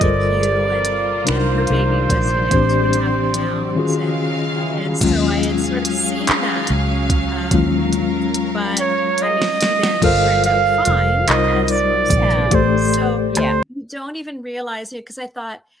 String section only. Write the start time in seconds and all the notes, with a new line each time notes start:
0.00 C3 G3 A#3 F4
1.28 D#3 D5
2.53 C3 G3 C4
3.76 C#3 F#3 G#3 F5
5.02 F#3 C#4 G#4 F5
7.52 A#4